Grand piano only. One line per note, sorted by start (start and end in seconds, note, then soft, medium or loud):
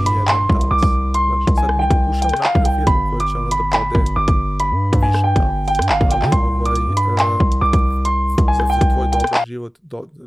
0.06 0.25 B5 loud
0.28 0.69 C6 loud
0.71 1.11 D6 loud
1.14 1.55 C6 loud
1.57 1.76 G#5 medium
1.79 2.20 G5 medium
2.22 2.41 G5 medium
2.45 2.63 F5 medium
2.65 2.84 G5 medium
2.87 3.18 B5 loud
3.20 3.50 D6 medium
3.52 3.70 B5 medium
3.73 4.14 B5 medium
4.16 4.57 D6 medium
4.60 5.00 B5 medium
5.02 5.21 G#5 medium
5.24 5.65 G5 medium
5.68 5.86 G5 medium
5.89 6.08 F5 medium
6.11 6.30 G5 medium
6.32 6.63 C6 medium
6.65 6.95 D6 medium
6.97 7.15 B5 medium
7.19 7.59 C6 medium
7.61 8.02 D6 medium
8.05 8.46 C6 loud
8.48 8.67 G#5 medium
8.70 9.10 G5 medium
9.12 9.31 G5 medium
9.35 9.44 F5 medium